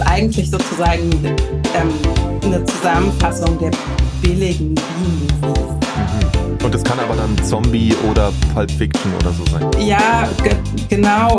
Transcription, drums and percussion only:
0.08 kick, closed hi-hat
0.34 closed hi-hat
0.59 snare, clap, closed hi-hat
0.86 kick, open hi-hat
1.12 kick, closed hi-hat
1.38 kick, closed hi-hat
1.64 snare, clap, closed hi-hat
1.90 open hi-hat
2.04 kick
2.16 kick, closed hi-hat
2.42 closed hi-hat
2.68 snare, clap, closed hi-hat
2.94 open hi-hat
3.20 kick, closed hi-hat
3.46 kick, closed hi-hat
3.73 snare, clap, closed hi-hat
3.98 kick, open hi-hat
4.25 kick, closed hi-hat
4.51 closed hi-hat
4.77 snare, clap, closed hi-hat
5.04 open hi-hat
5.29 kick, closed hi-hat
5.55 kick, closed hi-hat
5.82 snare, clap, closed hi-hat
6.08 open hi-hat
6.21 kick
6.34 kick, closed hi-hat
6.60 closed hi-hat
6.85 snare, clap, closed hi-hat
7.12 open hi-hat
7.38 kick, closed hi-hat
7.64 kick, closed hi-hat
7.90 snare, clap, closed hi-hat
8.16 kick, open hi-hat
8.42 kick, closed hi-hat
8.69 closed hi-hat
8.94 snare, clap, closed hi-hat
9.21 kick, open hi-hat
9.46 kick, closed hi-hat
9.72 kick, closed hi-hat
9.99 snare, clap, closed hi-hat
10.25 open hi-hat
10.39 kick
10.51 kick, closed hi-hat
10.65 closed hi-hat
10.78 closed hi-hat
10.92 closed hi-hat
11.03 snare, clap
11.18 closed hi-hat
11.30 kick, closed hi-hat

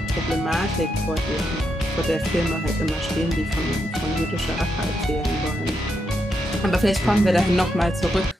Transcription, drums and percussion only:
0.08 kick, closed hi-hat
0.31 closed hi-hat
0.53 snare, closed hi-hat
0.74 closed hi-hat
0.96 closed hi-hat
1.17 kick, snare, closed hi-hat
1.39 snare, closed hi-hat
1.60 kick, closed hi-hat
1.81 kick, closed hi-hat
2.04 closed hi-hat
2.25 snare, closed hi-hat
2.47 closed hi-hat
2.68 closed hi-hat
2.88 kick, snare, closed hi-hat
3.09 snare, closed hi-hat
3.31 kick, closed hi-hat
3.52 kick, closed hi-hat
3.73 closed hi-hat
3.95 snare, closed hi-hat
4.17 closed hi-hat
4.39 closed hi-hat
4.60 kick, snare, closed hi-hat
4.83 snare, closed hi-hat
5.04 kick, closed hi-hat
5.25 kick, closed hi-hat
5.47 closed hi-hat
5.68 snare, closed hi-hat
5.89 closed hi-hat
6.11 closed hi-hat
6.32 kick, closed hi-hat
6.44 snare
6.53 snare, closed hi-hat
6.75 kick, closed hi-hat
6.96 kick, closed hi-hat
7.17 closed hi-hat
7.38 snare, closed hi-hat
7.60 closed hi-hat
7.81 kick
8.03 kick
8.14 kick
8.24 kick

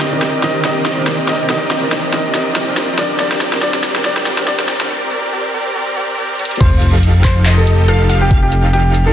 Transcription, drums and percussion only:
0.01 snare, closed hi-hat
0.22 snare, closed hi-hat
0.44 snare, closed hi-hat
0.65 snare, closed hi-hat
0.86 snare, closed hi-hat
1.07 snare, closed hi-hat
1.29 snare, open hi-hat
1.50 snare, closed hi-hat
1.71 snare, closed hi-hat
1.92 snare, closed hi-hat
2.14 snare, closed hi-hat
2.35 snare, closed hi-hat
2.56 snare, closed hi-hat
2.77 snare, closed hi-hat
2.99 snare, open hi-hat
3.20 snare, closed hi-hat
3.32 snare
3.41 snare, closed hi-hat
3.53 snare
3.63 snare, closed hi-hat
3.74 snare
3.84 snare, closed hi-hat
3.96 snare
4.05 snare, closed hi-hat
4.17 snare
4.27 snare, closed hi-hat
4.38 snare
4.48 snare, closed hi-hat
4.60 snare
4.69 snare, open hi-hat
4.81 snare
6.39 closed hi-hat
6.45 closed hi-hat
6.51 closed hi-hat
6.56 closed hi-hat
6.60 kick, closed hi-hat, crash
6.82 closed hi-hat
7.03 closed hi-hat
7.24 kick, clap, closed hi-hat
7.46 clap, closed hi-hat
7.67 closed hi-hat
7.88 closed hi-hat
8.09 open hi-hat
8.31 kick, closed hi-hat
8.52 closed hi-hat
8.73 closed hi-hat
8.95 closed hi-hat

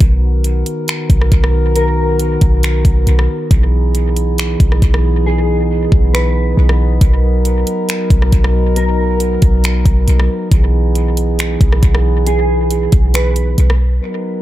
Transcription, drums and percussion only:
0.00 kick, closed hi-hat
0.44 closed hi-hat
0.66 closed hi-hat
0.88 finger snap, closed hi-hat
1.10 kick, closed hi-hat
1.22 cross-stick
1.32 kick, closed hi-hat
1.44 cross-stick
1.76 closed hi-hat
2.19 closed hi-hat
2.41 kick, closed hi-hat
2.63 finger snap, closed hi-hat
2.85 kick, closed hi-hat
3.07 closed hi-hat
3.19 cross-stick
3.51 kick, closed hi-hat
3.95 closed hi-hat
4.17 closed hi-hat
4.38 finger snap, closed hi-hat
4.60 kick, closed hi-hat
4.72 cross-stick
4.82 kick, closed hi-hat
4.94 cross-stick
5.92 kick
6.15 finger snap
6.69 cross-stick
7.01 kick, closed hi-hat
7.45 closed hi-hat
7.67 closed hi-hat
7.89 finger snap, closed hi-hat
8.10 kick, closed hi-hat
8.22 cross-stick
8.32 kick, closed hi-hat
8.44 cross-stick
8.76 closed hi-hat
9.20 closed hi-hat
9.42 kick, closed hi-hat
9.64 finger snap, closed hi-hat
9.86 kick, closed hi-hat
10.08 closed hi-hat
10.20 cross-stick
10.52 kick, closed hi-hat
10.95 closed hi-hat
11.17 closed hi-hat
11.39 finger snap, closed hi-hat
11.61 kick, closed hi-hat
11.72 cross-stick
11.83 kick, closed hi-hat
11.95 cross-stick
12.27 closed hi-hat
12.71 closed hi-hat
12.92 kick, closed hi-hat
13.14 finger snap, closed hi-hat
13.36 closed hi-hat
13.58 closed hi-hat
13.70 cross-stick

